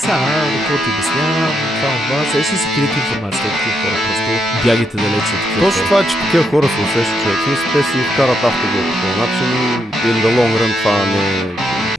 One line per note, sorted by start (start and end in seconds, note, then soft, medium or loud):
0.03 0.23 C3 medium
0.03 0.24 G3 medium
0.03 0.24 C4 medium
0.24 0.64 A2 medium
0.24 0.63 E3 medium
0.24 0.65 A3 loud
0.65 1.04 E3 medium
0.65 1.06 B3 medium
0.65 1.06 E4 medium
1.05 1.46 E3 medium
1.05 1.47 B3 loud
1.05 1.47 E4 loud
1.47 1.88 A2 medium
1.47 1.88 E3 medium
1.47 1.88 A3 medium
1.88 2.29 D3 medium
1.88 2.28 A3 medium
1.88 2.29 D4 loud
2.29 2.90 A3 medium
2.29 2.91 E4 medium
2.29 2.91 A4 medium
2.90 3.11 D3 medium
2.90 3.11 A3 medium
2.90 3.12 D4 medium
3.32 3.52 C3 medium
3.32 3.52 G3 medium
3.32 3.53 C4 medium
3.52 3.93 D3 medium
3.52 3.93 A3 medium
3.52 3.94 D4 medium
3.94 4.56 A3 medium
3.94 4.56 E4 medium
3.94 4.56 A4 medium
4.57 4.77 D3 medium
4.57 4.77 A3 medium
4.57 4.77 D4 medium
4.98 5.18 C3 medium
4.98 5.18 G3 medium
4.98 5.19 C4 medium
5.19 5.59 A2 medium
5.19 5.59 E3 loud
5.19 5.60 A3 medium
5.60 6.21 E3 medium
5.60 6.22 B3 loud
5.60 6.22 E4 loud
6.21 6.42 A2 medium
6.21 6.42 E3 medium
6.21 6.42 A3 medium
6.62 6.83 G2 medium
6.62 6.82 D3 loud
6.62 6.83 G3 medium
6.83 7.24 A2 medium
6.83 7.23 E3 loud
6.83 7.25 A3 medium
7.24 7.64 E3 medium
7.24 7.65 B3 medium
7.24 7.66 E4 loud
7.66 8.07 E3 medium
7.66 8.07 B3 medium
7.66 8.07 E4 loud
8.07 8.48 A2 medium
8.07 8.49 E3 medium
8.07 8.49 A3 medium
8.49 8.90 E2 medium
8.49 8.89 B2 loud
8.49 8.90 E3 loud
8.90 9.51 B2 medium
8.90 9.52 F#3 medium
8.90 9.52 B3 loud
9.51 9.72 E2 medium
9.51 9.72 B2 medium
9.51 9.73 E3 medium
9.93 10.12 D3 medium
9.93 10.13 A3 medium
9.93 10.14 D4 loud
10.14 10.55 D3 medium
10.14 10.54 A3 medium
10.14 10.55 D4 loud
10.55 11.16 A3 medium
10.55 11.17 E4 medium
10.55 11.18 A4 medium
11.17 11.37 D3 medium
11.17 11.38 A3 medium
11.17 11.38 D4 loud
11.58 11.78 C3 medium
11.58 11.79 G3 loud
11.58 11.79 C4 loud
11.78 11.96 A2 medium
11.78 11.96 E3 medium
11.78 11.96 A3 loud